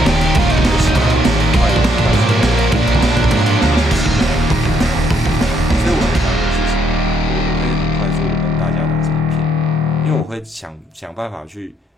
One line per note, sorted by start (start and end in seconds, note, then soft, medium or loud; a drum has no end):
0.00 0.20 D#2 loud
0.00 0.21 A#2 loud
0.00 0.20 D#3 loud
0.04 0.33 D#1 loud
0.04 0.34 D#2 loud
0.04 0.34 A#2 loud
0.04 0.34 D#3 loud
0.04 0.34 G4 medium
0.04 snare loud
0.04 crash loud
0.09 0.38 G5 loud
0.21 0.36 A#2 medium
0.21 0.35 D#3 medium
0.21 crash medium
0.25 0.34 D#2 medium
0.35 0.49 D#1 loud
0.35 0.64 D#2 loud
0.35 1.38 D#2 medium
0.35 0.64 A#2 loud
0.35 1.38 A#2 loud
0.35 0.63 D#3 loud
0.35 0.50 F4 medium
0.35 0.51 F5 loud
0.35 kick loud
0.35 crash loud
0.39 1.36 D#3 loud
0.50 0.64 D#1 medium
0.50 1.06 D#4 medium
0.50 1.10 D#5 medium
0.50 crash medium
0.58 kick medium
0.64 0.79 D#1 loud
0.64 0.92 D#2 medium
0.64 0.92 A#2 loud
0.64 0.93 D#3 loud
0.64 snare loud
0.64 crash loud
0.80 0.94 D#1 medium
0.80 kick medium
0.80 crash medium
0.87 kick medium
0.93 1.22 C2 loud
0.93 1.23 D#2 medium
0.93 1.23 A#2 loud
0.93 1.22 D#3 loud
0.93 kick loud
0.93 crash loud
1.10 crash medium
1.23 1.52 A1 medium
1.23 1.53 D#2 loud
1.23 1.52 A#2 loud
1.23 1.53 D#3 loud
1.23 snare loud
1.23 crash loud
1.38 1.52 A#2 medium
1.38 1.52 D#3 loud
1.38 crash medium
1.42 1.55 D#2 medium
1.53 1.68 A#1 loud
1.53 1.85 A#2 loud
1.53 2.57 A#2 loud
1.53 1.85 F3 loud
1.53 2.58 F3 loud
1.53 1.84 A#3 loud
1.53 2.57 A#3 loud
1.53 1.68 F4 medium
1.53 1.69 F5 loud
1.53 kick loud
1.53 crash loud
1.68 1.83 A#1 loud
1.68 2.10 D4 medium
1.68 2.15 D5 loud
1.68 crash medium
1.76 kick loud
1.84 1.97 A#1 loud
1.84 2.11 A#2 medium
1.84 2.12 F3 loud
1.84 2.13 A#3 loud
1.84 snare loud
1.84 crash loud
1.98 2.12 A#1 medium
1.98 kick medium
1.98 crash medium
2.06 kick medium
2.12 2.40 G#2 loud
2.12 2.41 A#2 medium
2.12 2.41 F3 loud
2.12 2.42 A#3 medium
2.12 2.28 C4 medium
2.12 2.30 C5 medium
2.12 kick loud
2.12 crash medium
2.29 2.42 A#3 medium
2.29 2.43 A#4 medium
2.29 crash medium
2.42 2.70 A#1 medium
2.42 2.69 A#2 medium
2.42 2.70 F3 loud
2.42 2.70 A#3 loud
2.42 2.71 A#3 medium
2.42 2.74 A#4 medium
2.42 snare loud
2.42 crash loud
2.57 2.70 A#2 medium
2.57 2.73 F3 medium
2.57 2.75 A#3 loud
2.57 crash medium
2.70 2.86 A#1 loud
2.70 3.00 A#2 loud
2.70 3.75 A#2 medium
2.70 2.99 F3 loud
2.70 3.76 F3 loud
2.70 2.99 A#3 loud
2.70 kick loud
2.70 crash loud
2.75 3.75 A#3 loud
2.75 3.74 D4 medium
2.75 3.74 D5 medium
2.87 3.01 A#1 medium
2.87 crash medium
2.95 kick medium
3.00 3.16 A#1 loud
3.00 3.29 A#2 medium
3.00 3.29 F3 medium
3.00 3.30 A#3 loud
3.00 snare loud
3.00 crash medium
3.17 3.30 A#1 medium
3.17 kick medium
3.17 crash medium
3.24 kick loud
3.30 3.58 G#2 loud
3.30 3.60 A#2 medium
3.30 3.60 F3 loud
3.30 3.59 A#3 loud
3.30 kick loud
3.30 crash loud
3.46 crash medium
3.60 3.89 D2 medium
3.60 3.89 A#2 medium
3.60 3.90 F3 medium
3.60 3.90 A#3 loud
3.60 snare medium
3.76 3.91 F3 medium
3.76 3.90 A#3 medium
3.76 snare loud
3.80 3.92 A#2 medium
3.90 4.01 D#1 loud
3.90 4.19 D#2 loud
3.90 4.19 A#2 loud
3.90 4.19 D#3 loud
3.90 kick loud
3.90 crash loud
4.06 4.16 D#1 medium
4.06 kick medium
4.19 4.31 D#1 medium
4.19 4.50 D#2 medium
4.19 4.49 A#2 medium
4.19 4.51 D#3 loud
4.19 snare loud
4.19 open hi-hat medium
4.36 4.46 D#1 medium
4.50 4.61 D#1 loud
4.50 4.80 D#2 loud
4.50 4.80 A#2 loud
4.50 4.80 D#3 loud
4.50 kick loud
4.50 open hi-hat medium
4.65 4.75 D#1 loud
4.65 kick medium
4.80 4.91 D#1 loud
4.80 5.09 D#2 medium
4.80 5.09 A#2 medium
4.80 5.10 D#3 loud
4.80 snare loud
4.80 open hi-hat medium
4.96 5.06 D#1 medium
5.10 5.21 D#1 loud
5.10 5.41 D#2 loud
5.10 5.41 A#2 medium
5.10 5.40 D#3 loud
5.10 kick loud
5.10 open hi-hat medium
5.26 5.35 D#1 medium
5.26 kick medium
5.41 5.51 D#1 medium
5.41 5.70 D#2 medium
5.41 5.71 A#2 loud
5.41 5.71 D#3 loud
5.41 snare loud
5.41 open hi-hat medium
5.57 5.67 D#1 medium
5.70 5.80 D#1 medium
5.70 6.00 D#2 loud
5.70 6.00 A#2 medium
5.70 6.00 D#3 loud
5.70 kick loud
5.70 snare medium
5.86 5.96 D#1 loud
5.86 snare medium
6.00 6.11 D#1 medium
6.00 6.13 D#2 medium
6.00 6.14 A#2 medium
6.00 6.15 D#3 loud
6.00 snare medium
6.14 9.45 D#1 loud
6.14 10.18 D#2 medium
6.14 10.18 A#2 medium
6.14 10.19 D#3 medium
6.14 10.19 G3 medium
6.14 10.20 A#3 medium
6.14 10.20 D#4 loud
6.14 kick medium
6.14 crash medium